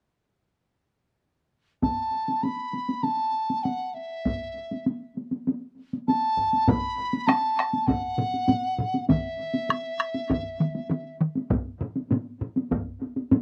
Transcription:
1.82 dizi A5, taiko, taiko high
2.28 taiko high
2.43 dizi B5, taiko high
2.73 taiko high
2.89 taiko high
3.03 dizi A5, taiko high
3.50 taiko high
3.63 dizi F#5, taiko high
3.87 dizi F#5
3.94 dizi E5
4.25 taiko, taiko high
4.71 taiko high
4.86 taiko high
5.17 taiko high
5.32 taiko high
5.47 taiko high
5.93 taiko high
6.07 dizi A5, taiko high
6.38 taiko
6.53 taiko high
6.68 dizi B5, taiko, taiko low-mid, taiko high
7.13 taiko high
7.26 dizi A5, taiko rim, taiko high
7.59 taiko rim
7.73 taiko high
7.86 dizi F#5, taiko, taiko low-mid, taiko high
8.18 taiko low-mid, taiko high
8.34 taiko high
8.48 taiko low-mid, taiko high
8.79 taiko low-mid
8.94 taiko high
9.08 dizi E5, taiko, taiko mid, taiko high
9.54 taiko high
9.69 taiko rim, taiko high
10.00 taiko rim
10.14 taiko high
10.30 taiko, taiko mid, taiko high
10.60 taiko mid, taiko high
10.75 taiko high
10.90 taiko mid, taiko high
11.21 taiko mid
11.35 taiko high
11.50 taiko, taiko low-mid, taiko high
11.81 taiko low-mid
11.96 taiko high
12.11 taiko low-mid, taiko high
12.41 taiko low-mid
12.56 taiko high
12.71 taiko, taiko high
13.02 taiko high
13.16 taiko high
13.31 taiko low-mid, taiko high

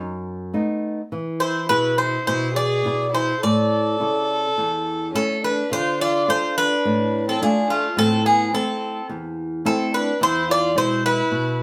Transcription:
Already playing: nylon-string guitar F#2
0.54 nylon-string guitar A3 B3 D#4
1.12 nylon-string guitar E3
1.40 violin E4, bouzouki C5
1.69 nylon-string guitar B2 E4 G#4, violin E4, bouzouki B4
1.98 violin E4, bouzouki C5
2.26 nylon-string guitar B2, violin E4, bouzouki C5
2.55 violin G#4, bouzouki D5
2.85 nylon-string guitar B2 E4 G#4
3.13 violin E4, bouzouki C5
3.41 nylon-string guitar A2, violin A4, bouzouki D5
4.00 nylon-string guitar C#3 E4 A4
4.58 nylon-string guitar E2
5.14 nylon-string guitar A3 E4 A4, violin C#4, bouzouki A4
5.44 violin D4, bouzouki B4
5.71 nylon-string guitar D3, violin F4, bouzouki C5
6.01 violin F4, bouzouki D5
6.28 nylon-string guitar D4 F4 A4, violin F4, bouzouki C5
6.58 violin D4, bouzouki B4
6.85 nylon-string guitar A2
7.28 violin C4, bouzouki A4
7.41 nylon-string guitar A3 D4 F4, violin D4, bouzouki G#4
7.70 violin A3, bouzouki F4
7.97 nylon-string guitar A2, violin C4, bouzouki A4
8.26 violin B3, bouzouki G#4
8.53 nylon-string guitar A3 C4 E4, violin C4, bouzouki A4
9.09 nylon-string guitar E2
9.65 nylon-string guitar A3 C4 E4, violin C4, bouzouki A4
9.94 violin D4, bouzouki B4
10.21 nylon-string guitar E2, violin E4, bouzouki C5
10.51 violin F4, bouzouki D5
10.75 nylon-string guitar B2 G#3 E4, violin E4, bouzouki C5
11.06 violin E4, bouzouki B4
11.31 nylon-string guitar B2

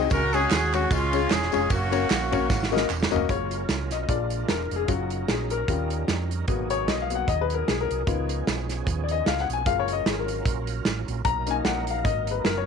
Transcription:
Already playing: tonewheel organ C4
0.10 fingered electric bass C#2, upright piano C#3, tonewheel organ G#3 C#4 F#4, horn section C#4 F#4 A#4, kick, ride, tambourine
0.33 upright piano G#3 C#4 F#4 G#4 C#5, horn section C#4 G#4, ride, tambourine
0.50 fingered electric bass D#2, snare, clap, ride, tambourine
0.73 upright piano G#3 C#4 F#4 G#4 C#5, horn section F#4, clap, ride, tambourine
0.90 fingered electric bass C#2, upright piano C#3, tonewheel organ G#3 C#4 D#4, horn section G#3 C#4 F4, kick, ride, tambourine
0.96 tonewheel organ F4
1.13 upright piano G#3 C#4 F4 G#4 C#5, ride, tambourine
1.30 fingered electric bass E1, horn section G#4, snare, clap, ride, tambourine
1.42 snare
1.52 fingered electric bass F1, upright piano G#3 C#4 F4 G#4 C#5, horn section G#4, ride, tambourine
1.70 fingered electric bass F#1, tonewheel organ A#3 C#4 F#4, horn section A#3 C#4 F#4, kick, ride, tambourine
1.91 upright piano A#3 C#4 F#4 A#4 C#5, ride, tambourine
2.10 fingered electric bass A#1, snare, clap, ride, tambourine
2.31 upright piano A#3 C#4 F#4 A#4 C#5, kick, ride, tambourine
2.50 fingered electric bass G#1, kick, snare, tambourine
2.63 snare
2.71 upright piano A#3 C#4 F#4 A#4 D#5, tambourine
2.77 snare
2.90 fingered electric bass E1, clap, tambourine
3.03 snare
3.11 fingered electric bass F1, upright piano A#3 C#4 F#4 A#4 D#5, tambourine
3.16 floor tom
3.28 fingered electric bass F#1, tonewheel organ F#3 C#4 F4 A#4, upright piano G#3 A#3 F4 C#5, kick, closed hi-hat
3.51 closed hi-hat
3.69 fingered electric bass C#2, snare, closed hi-hat
3.91 fingered electric bass B1, upright piano D#5, snare, closed hi-hat
4.03 upright piano D#5
4.08 fingered electric bass A#1, upright piano G#3 D4 F4 D5, tonewheel organ G#3 D4 F4 A#4, kick, closed hi-hat
4.30 closed hi-hat
4.48 fingered electric bass E1, upright piano A#4, snare, closed hi-hat
4.71 fingered electric bass F1, closed hi-hat
4.76 upright piano G#4
4.87 fingered electric bass F#1, upright piano F#3 C#4 F4 F#4, tonewheel organ F#3 C#4 D#4 A#4, kick, closed hi-hat
5.10 closed hi-hat
5.28 fingered electric bass A#1, upright piano G#4, snare, closed hi-hat
5.50 upright piano A#4, closed hi-hat
5.68 fingered electric bass D#2, tonewheel organ G3 C#4 D#4 A#4, upright piano G3 C#4 F4, kick, closed hi-hat
5.90 closed hi-hat
6.08 fingered electric bass F2, snare, closed hi-hat
6.31 closed hi-hat
6.47 fingered electric bass G#1, tonewheel organ F#3 A#3 D#4 G#4, upright piano A#3 B3 F#4, kick, closed hi-hat
6.52 tonewheel organ B2
6.70 upright piano C#5, closed hi-hat
6.88 fingered electric bass B1, upright piano D#5, snare, closed hi-hat
7.02 upright piano F5
7.10 upright piano A#3 B3 F#4, closed hi-hat
7.15 upright piano F#5
7.28 fingered electric bass D#2, upright piano D#5, kick, closed hi-hat
7.41 upright piano B4
7.50 closed hi-hat
7.54 upright piano A#4
7.68 fingered electric bass B1, upright piano G#4, snare, closed hi-hat
7.81 upright piano A#4
7.90 fingered electric bass C2, closed hi-hat
8.07 fingered electric bass C#2, tonewheel organ F3 B3 C#4 G#4, upright piano B3 D#4 F4, kick, closed hi-hat
8.29 closed hi-hat
8.47 fingered electric bass B1, snare, closed hi-hat
8.69 snare, closed hi-hat
8.87 fingered electric bass D#2, kick, closed hi-hat
9.04 upright piano D5
9.09 upright piano D#5, closed hi-hat
9.26 fingered electric bass C#2, upright piano F5, snare, closed hi-hat
9.38 upright piano F#5, snare
9.49 fingered electric bass B1, closed hi-hat
9.53 upright piano G#5
9.65 fingered electric bass F#1, tonewheel organ F#3 C#4 F4 A#4, upright piano G#3 A#3 F4 F5, kick, closed hi-hat
9.79 upright piano C#5
9.88 closed hi-hat
9.93 upright piano D#5
10.06 fingered electric bass G#1, upright piano G#4, snare, closed hi-hat
10.19 upright piano A#4
10.28 closed hi-hat
10.46 fingered electric bass A#1, kick, closed hi-hat
10.67 closed hi-hat
10.85 fingered electric bass A1, snare, closed hi-hat
11.08 fingered electric bass A#1, closed hi-hat
11.25 fingered electric bass B1, tonewheel organ F#3 A#3 D#4 A#4, upright piano A#5, kick, closed hi-hat
11.46 upright piano A#3 C#4 D#4, closed hi-hat
11.51 upright piano G#5
11.65 fingered electric bass A#1, upright piano F#5, snare, closed hi-hat
11.87 upright piano F5, closed hi-hat
12.04 fingered electric bass G#1, upright piano D#5, kick, closed hi-hat
12.27 upright piano B4, closed hi-hat
12.44 fingered electric bass F#1, upright piano A#4, snare, closed hi-hat
12.58 upright piano C#5

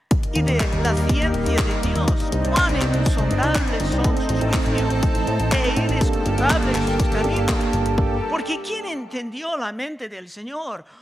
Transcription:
0.11 analog synth pad G3 A#3 D#4, kick, closed hi-hat
0.23 closed hi-hat
0.35 analog synth bass D#2, closed hi-hat
0.48 analog synth bass D#2, closed hi-hat
0.60 kick, clap, closed hi-hat
0.72 analog synth bass D#2, closed hi-hat
0.85 analog synth bass D#2, closed hi-hat
0.97 analog synth bass D#2, closed hi-hat
1.09 kick, closed hi-hat
1.22 analog synth bass D#2, closed hi-hat
1.34 analog synth bass D#1, closed hi-hat
1.46 analog synth bass D#2, closed hi-hat
1.59 kick, clap, closed hi-hat
1.71 closed hi-hat
1.83 analog synth bass D#1, closed hi-hat
1.95 analog synth bass D#2, closed hi-hat
2.08 analog synth pad C4 D4, kick, closed hi-hat
2.20 closed hi-hat
2.32 analog synth bass C2, closed hi-hat
2.45 analog synth bass C2, closed hi-hat
2.57 kick, clap, closed hi-hat
2.69 analog synth bass C2, closed hi-hat
2.82 analog synth bass C2, clap, closed hi-hat
2.94 analog synth bass C2, closed hi-hat
3.06 kick, closed hi-hat
3.18 analog synth bass C2, closed hi-hat
3.31 analog synth bass G1, closed hi-hat
3.43 analog synth bass C2, closed hi-hat
3.55 kick, clap, closed hi-hat
3.68 closed hi-hat
3.80 analog synth bass G1, closed hi-hat
3.92 analog synth bass C2, closed hi-hat
4.04 tine electric piano A3 C4 D#4 A4, analog synth pad C4 A4, kick, closed hi-hat
4.17 closed hi-hat
4.29 analog synth bass A1, closed hi-hat
4.41 analog synth bass A1, tine electric piano A3 C4 D#4 A4, closed hi-hat
4.54 kick, clap, closed hi-hat
4.66 analog synth bass A1, closed hi-hat
4.78 analog synth bass A1, closed hi-hat
4.90 analog synth bass A1, closed hi-hat
5.03 kick, closed hi-hat
5.15 analog synth bass A1, closed hi-hat
5.27 analog synth bass A2, closed hi-hat
5.40 analog synth bass A1, closed hi-hat
5.52 kick, clap, closed hi-hat
5.64 closed hi-hat
5.76 analog synth bass A2, closed hi-hat
5.89 analog synth bass A1, closed hi-hat
6.01 analog synth pad A#3 G4 A4, tine electric piano A#3 D4 G4 A4, kick, closed hi-hat
6.13 closed hi-hat
6.26 analog synth bass G1, closed hi-hat
6.38 analog synth bass G1, tine electric piano A#3 D4 G4 A4, closed hi-hat
6.50 kick, clap, closed hi-hat
6.63 analog synth bass G1, closed hi-hat
6.75 analog synth bass G1, clap, closed hi-hat
6.87 analog synth bass G1, closed hi-hat
6.99 kick, closed hi-hat
7.12 analog synth bass G1, closed hi-hat
7.24 analog synth bass G1, tine electric piano A#3 D4 G4 A4, closed hi-hat
7.36 analog synth bass G1, tine electric piano A#3 D4 G4 A4, closed hi-hat
7.49 kick, clap, closed hi-hat
7.61 closed hi-hat
7.73 analog synth bass G1, closed hi-hat
7.85 analog synth bass G1, closed hi-hat
7.98 analog synth bass G1, analog synth pad G3 G4 A4 A#4 D5, tine electric piano A#3 D4 G4 A4, kick

